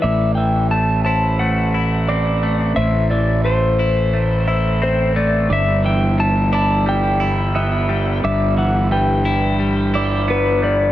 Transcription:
X:1
M:4/4
L:1/8
Q:1/4=88
K:Ador
V:1 name="Electric slide guitar"
e g a a f4 | e d c4 c d | e g a a g4 | e f g4 B d |]
V:2 name="Clean electric guitar"
d e2 c2 z d2 | c e c2 z e2 z | d e2 d2 z e2 | d e B2 z d2 z |]
V:3 name="Clean electric guitar"
A,, E, A, E A, E C A, | A,, E, A, E A, E C A, | G,, E, G, E G, E B, G, | G,, E, G, E G, E B, G, |]
V:4 name="Fingered electric bass" clef=bass
A,,,8 | A,,,8 | G,,,8 | G,,,8 |]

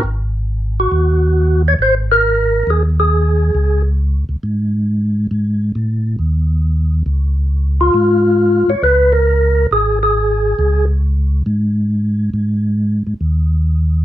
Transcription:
X:1
M:4/4
L:1/8
Q:"Swing" 1/4=137
K:Db
V:1 name="Tonewheel organ"
z3 G4 d | c B3 A A3- | A z6 z | z8 |
z3 F4 d | _c B3 A A3- | A z6 z | z8 |]
V:2 name="Tonewheel organ" clef=bass
A,,,4 E,,4 | A,,,4 E,,4 | D,,3 D,, A,,4 | A,,2 =A,,2 E,,4 |
D,,4 A,,3 A,, | D,,4 A,,,4 | D,,4 A,,4 | A,,3 A,, E,,4 |]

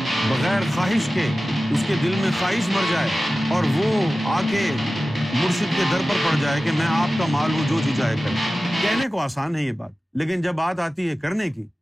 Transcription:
X:1
M:4/4
L:1/16
Q:1/4=159
K:Dm
V:1 name="Distorted electric guitar" clef=bass
[D,,A,,D,]2 [D,,A,,] [D,,A,,] [D,,A,,]2 [D,,A,,] [D,,A,,] [D,,A,,] [D,,A,,] [D,,A,,] [D,,A,,] [D,,A,,]2 [D,,A,,] [D,,A,,] | [D,,A,,]2 [D,,A,,] [D,,A,,] [D,,A,,]2 [D,,A,,] [D,,A,,] [B,,F,B,] [B,,F,] [B,,F,] [B,,F,] [A,,E,A,]2 [A,,E,] [A,,E,] | [D,,A,,D,]2 [D,,A,,] [D,,A,,] [D,,A,,]2 [D,,A,,] [D,,A,,] [D,,A,,] [D,,A,,] [D,,A,,] [D,,A,,] [D,,A,,]2 [D,,A,,] [D,,A,,] | [D,,A,,]2 [D,,A,,] [D,,A,,] [D,,A,,]2 [D,,A,,] [D,,A,,] [B,,F,B,] [B,,F,] [B,,F,] [B,,F,] [F,,C,F,]2 [F,,C,] [F,,C,] |
[D,,A,,D,]2 [D,,A,,] [D,,A,,] [D,,A,,]2 [D,,A,,] [D,,A,,] [D,,A,,] [D,,A,,] [D,,A,,] [D,,A,,] [D,,A,,]2 [D,,A,,] [D,,A,,] | [D,,A,,]2 [D,,A,,] [D,,A,,] [D,,A,,]2 [D,,A,,] [D,,A,,] [B,,F,B,] [B,,F,] [B,,F,] [B,,F,] [A,,E,A,]2 [A,,E,] [A,,E,] |]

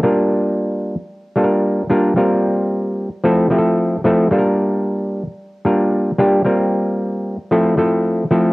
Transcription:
X:1
M:4/4
L:1/8
Q:"Swing 16ths" 1/4=112
K:Gdor
V:1 name="Clav"
[G,B,DFB]3 z2 [G,B,DFAB]2 [G,B,DFB] | [G,B,CFB]3 z [F,A,CEA] [F,A,CEGA]2 [F,A,CEA] | [G,B,DFAB]3 z2 [G,B,DFB]2 [G,B,DFG] | [G,B,CFB]3 z [F,A,CEA] [F,A,CEA]2 [F,A,CEA] |]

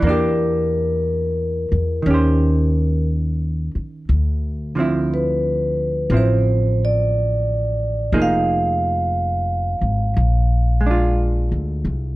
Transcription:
X:1
M:4/4
L:1/8
Q:"Swing" 1/4=59
K:Ddor
V:1 name="Vibraphone"
_B6 z2 | z2 B2 c d3 | f6 z2 |]
V:2 name="Hollow-body jazz guitar"
[E,_B,DG]4 [_E,_DGc]4 | z [D,F,CE]3 [F,CE]4 | [F,_B,_E_A]4 z [_A,DF]3 |]
V:3 name="Upright bass" clef=bass
E,,3 E,, _E,,3 z | D,,4 A,,,4 | F,,,3 _A,,, _B,,,2- (3B,,, D,, C,, |]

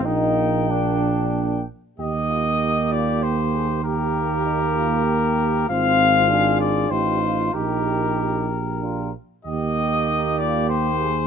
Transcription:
X:1
M:3/4
L:1/8
Q:1/4=96
K:Eb
V:1 name="Trumpet"
g4- g z | e3 d c2 | B6 | f3 d c2 |
B4- B z | e3 d c2 |]
V:2 name="French horn"
E2 D3 z | G F E F G A | G2 E F G2 | F2 A2 G F |
G4- G z | G2 E F G A |]
V:3 name="Flugelhorn"
E2 D3 z | G6 | G6 | F4 F2 |
G3 z F z | G6 |]
V:4 name="Euphonium"
B,4- B, z | B,6 | B,6 | C2 D2 E2 |
E3 z D z | B,6 |]
V:5 name="Tuba" clef=bass
B,,,4- B,,, z | E,,6- | E,,6 | A,,,4 =A,,,2 |
B,,,4- B,,, z | E,,6 |]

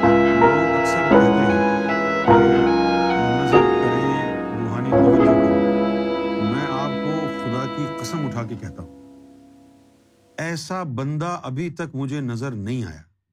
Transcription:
X:1
M:6/8
L:1/16
Q:3/8=43
K:C#dor
V:1 name="Violin"
e6 f2 g2 e2 | f2 g2 f2 a3 z3 | E12- | E12 |]
V:2 name="Upright piano"
z2 A4 B6 | A6 G6 | [C,,C,B,EGce]12- | [C,,C,B,EGce]12 |]
V:3 name="Upright piano"
C,,6 [G,CE]6 | C,,6 [A,DF]6 | z12 | z12 |]
V:4 name="String section"
[E,CG]12 | [F,DF]12 | [G,EB]12- | [G,EB]12 |]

